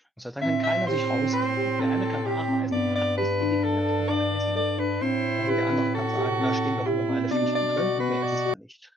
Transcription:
0.41 A2 C4 E5
0.63 E5
0.87 G4 C5
1.11 C4
1.33 C5
1.57 G4
1.79 C4 A4
2.25 G4
2.48 C4
2.71 G2 B3 D5
2.95 D5
3.17 D4 G4 B4
3.41 D4
3.64 A4
3.87 A4
4.09 D4 D5
4.55 A4 D5
4.78 D4 B4
5.01 A2 C4 E4 C5
5.47 G4 B4
5.70 C4
5.93 F#4 A4
6.16 G4
6.39 C4 A4
6.86 E4 G4
7.08 C4
7.31 B2 B3 D4 D5
7.55 D5
7.77 F#4
8.00 B3 B4
8.23 D5
8.46 F#4

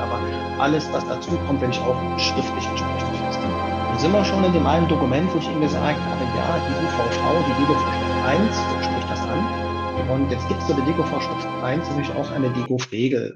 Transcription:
Already playing: F1 F2 F3 G#3 C4 F4 C5 F5 G#5
0.21 F2
0.57 F2
0.93 F2 C6
1.28 F1 F2 C3 G3 C4 E4 C5 G5 C6 E6
1.66 F2
2.02 F3 G5
2.37 F2
2.74 F2
3.10 F2
3.46 F2 G#4
3.83 F2
4.19 F3
4.55 F2
4.91 F2 C6
5.27 F2
5.62 F1 F2 C3 G#3 C4 F4 C5 G#5 F6 G6
5.99 F2
6.35 F3
6.71 F2
7.08 F2 G#6
7.44 F2
7.79 F2
8.16 F2
8.52 F3
8.89 F2
9.25 F2
9.61 F2
9.96 F1 F2 C3 G3 C4 E4 C5 G5 C6 E6
10.33 F2
10.69 F3
11.05 F2
11.41 F2 E6 G6
11.77 F2
12.11 E1 E2 B2 G#3 D4 D5 G#5
12.49 E2

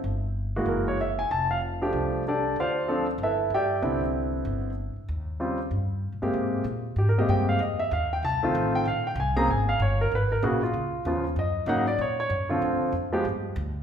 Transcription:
0.04 G1
0.56 E3 G#3 A#3 F#4
0.66 F#1 A#4
0.88 C#5
1.01 E5
1.19 G#5
1.31 F1 A5
1.51 F5
1.82 F3 A3 D4 G4
1.93 C2
2.28 D4 G4 A4 D5
2.56 D2 F4 D5
2.60 C5 F5
2.88 F3 C4 D4 A4
3.18 G1
3.23 E4 A4 B4 E5
3.50 G2
3.54 G4 D5 E5 G5
3.82 C2 D3 B3 C4 E4
4.45 G1
4.96 muted upright bass stroke
5.08 D#2
5.40 C#3 G3 C4 F4
5.71 G2
6.12 A#2
6.22 G2 C3 G#3 A#3 G4
6.64 A#2
6.96 G#2 G4
7.09 A#4
7.18 C3 G#3 A#3 G4 D#5
7.29 G2 G5
7.49 F5
7.59 F2 D#5
7.79 E5
7.91 D#2 F5
8.13 G5
8.23 C2 A5
8.43 D#3 A3 C4 F4
8.55 A1
8.75 G5
8.85 A#1 F5
9.07 G5
9.15 C2
9.20 G#5
9.37 C#3 A#3 C4 G#4 A#5
9.48 G#1 G#5
9.69 F5
9.80 G1 C#5
10.01 A#4
10.12 G#1 B4
10.32 A#4
10.42 A#1 C#3 A#3 B3 F#4 G#4
10.63 F4
10.73 C#2
11.05 D#2 C#3 F3 B3 F4
11.36 F#2 D#5
11.66 G#2 C#3 F#3 A#3 D#4 F#5
11.87 D5
11.98 A#2 C#5
12.20 C#5
12.30 F#2
12.49 D3 F3 C4 F4
12.62 D2
12.82 muted upright bass stroke
12.92 F2
13.13 F3 G#3 B3 G4
13.25 G2
13.56 D2

